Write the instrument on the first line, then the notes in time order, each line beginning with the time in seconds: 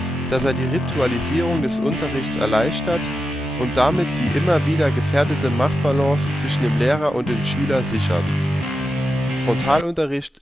distorted electric guitar
Already playing: F2 C3 F3 A3
0.91 F2 C3 F3
1.91 D3 A3 D4
2.92 D3 A3 D4
3.93 D3 A3 D4
4.26 G2 D3 G3
5.26 G2 D3 G3
6.26 G2 D3 G3
7.26 G2 D3 G3
7.94 G2 D3 G3
8.27 G2 D3 G3
8.61 C3 G3 C4
9.29 C3 G3 C4
9.62 C3 G3 C4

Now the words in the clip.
dass er die Ritualisierung des Unterrichts erleichtert und damit die immer wieder gefährdete Machtbalance zwischen dem Lehrer und dem Schüler sichert. Frontalunterricht